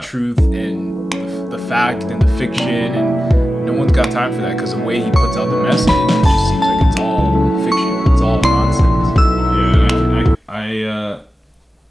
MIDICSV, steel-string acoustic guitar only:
0, 0, Header, 1, 2, 480
1, 0, Start_track
1, 0, Key_signature, 3, "minor"
1, 0, Tempo, 731707
1, 249, Time_signature, 4, 2, 24, 8
1, 6793, End_track
2, 0, Start_track
2, 0, Title_t, "Steel-string acoustic guitar"
2, 0, Program_c, 0, 25
2, 249, Note_on_c, 0, 42, 80
2, 390, Note_on_c, 0, 52, 57
2, 489, Note_on_c, 0, 57, 54
2, 627, Note_off_c, 0, 52, 0
2, 630, Note_on_c, 0, 52, 54
2, 733, Note_on_c, 0, 61, 66
2, 862, Note_off_c, 0, 57, 0
2, 870, Note_on_c, 0, 57, 55
2, 962, Note_off_c, 0, 61, 0
2, 970, Note_on_c, 0, 61, 66
2, 1106, Note_off_c, 0, 52, 0
2, 1108, Note_on_c, 0, 52, 54
2, 1200, Note_off_c, 0, 42, 0
2, 1208, Note_on_c, 0, 42, 73
2, 1345, Note_off_c, 0, 52, 0
2, 1348, Note_on_c, 0, 52, 55
2, 1440, Note_off_c, 0, 57, 0
2, 1448, Note_on_c, 0, 57, 55
2, 1586, Note_off_c, 0, 52, 0
2, 1589, Note_on_c, 0, 52, 56
2, 1689, Note_on_c, 0, 48, 80
2, 1744, Note_off_c, 0, 57, 0
2, 1745, Note_off_c, 0, 42, 0
2, 1745, Note_off_c, 0, 61, 0
2, 1830, Note_on_c, 0, 58, 60
2, 1849, Note_off_c, 0, 52, 0
2, 1931, Note_on_c, 0, 62, 60
2, 2068, Note_on_c, 0, 52, 55
2, 2166, Note_off_c, 0, 48, 0
2, 2169, Note_on_c, 0, 47, 79
2, 2226, Note_off_c, 0, 58, 0
2, 2226, Note_off_c, 0, 62, 0
2, 2308, Note_on_c, 0, 57, 57
2, 2409, Note_on_c, 0, 64, 59
2, 2546, Note_off_c, 0, 57, 0
2, 2549, Note_on_c, 0, 57, 51
2, 2651, Note_on_c, 0, 66, 66
2, 2670, Note_off_c, 0, 52, 0
2, 2783, Note_off_c, 0, 64, 0
2, 2790, Note_on_c, 0, 64, 58
2, 2889, Note_off_c, 0, 66, 0
2, 2891, Note_on_c, 0, 66, 64
2, 3027, Note_off_c, 0, 57, 0
2, 3029, Note_on_c, 0, 57, 58
2, 3122, Note_off_c, 0, 47, 0
2, 3130, Note_on_c, 0, 47, 78
2, 3269, Note_off_c, 0, 57, 0
2, 3271, Note_on_c, 0, 57, 54
2, 3362, Note_off_c, 0, 64, 0
2, 3370, Note_on_c, 0, 64, 55
2, 3507, Note_off_c, 0, 57, 0
2, 3510, Note_on_c, 0, 57, 54
2, 3601, Note_off_c, 0, 47, 0
2, 3609, Note_on_c, 0, 47, 80
2, 3666, Note_off_c, 0, 64, 0
2, 3748, Note_on_c, 0, 63, 58
2, 3768, Note_off_c, 0, 57, 0
2, 3845, Note_off_c, 0, 66, 0
2, 3847, Note_on_c, 0, 66, 58
2, 3986, Note_on_c, 0, 57, 57
2, 4089, Note_on_c, 0, 42, 81
2, 4145, Note_off_c, 0, 47, 0
2, 4145, Note_off_c, 0, 63, 0
2, 4228, Note_on_c, 0, 52, 58
2, 4248, Note_off_c, 0, 66, 0
2, 4329, Note_on_c, 0, 61, 66
2, 4465, Note_off_c, 0, 57, 0
2, 4468, Note_on_c, 0, 57, 56
2, 4561, Note_off_c, 0, 61, 0
2, 4569, Note_on_c, 0, 61, 66
2, 4705, Note_off_c, 0, 52, 0
2, 4708, Note_on_c, 0, 52, 57
2, 4799, Note_off_c, 0, 57, 0
2, 4807, Note_on_c, 0, 57, 60
2, 4939, Note_off_c, 0, 61, 0
2, 4947, Note_on_c, 0, 61, 64
2, 5040, Note_off_c, 0, 42, 0
2, 5048, Note_on_c, 0, 42, 78
2, 5184, Note_off_c, 0, 52, 0
2, 5187, Note_on_c, 0, 52, 57
2, 5279, Note_off_c, 0, 61, 0
2, 5287, Note_on_c, 0, 61, 62
2, 5418, Note_off_c, 0, 57, 0
2, 5426, Note_on_c, 0, 57, 59
2, 5526, Note_on_c, 0, 48, 79
2, 5584, Note_off_c, 0, 57, 0
2, 5584, Note_off_c, 0, 61, 0
2, 5585, Note_off_c, 0, 42, 0
2, 5664, Note_off_c, 0, 52, 0
2, 5667, Note_on_c, 0, 52, 59
2, 5766, Note_on_c, 0, 58, 55
2, 5907, Note_on_c, 0, 62, 64
2, 6006, Note_off_c, 0, 48, 0
2, 6008, Note_on_c, 0, 47, 78
2, 6064, Note_off_c, 0, 58, 0
2, 6064, Note_off_c, 0, 62, 0
2, 6147, Note_off_c, 0, 52, 0
2, 6149, Note_on_c, 0, 54, 59
2, 6248, Note_on_c, 0, 64, 64
2, 6389, Note_on_c, 0, 57, 57
2, 6481, Note_off_c, 0, 64, 0
2, 6489, Note_on_c, 0, 64, 68
2, 6625, Note_off_c, 0, 54, 0
2, 6628, Note_on_c, 0, 54, 55
2, 6720, Note_off_c, 0, 57, 0
2, 6728, Note_on_c, 0, 57, 64
2, 6793, Note_off_c, 0, 47, 0
2, 6793, Note_off_c, 0, 54, 0
2, 6793, Note_off_c, 0, 57, 0
2, 6793, Note_off_c, 0, 64, 0
2, 6793, End_track
0, 0, End_of_file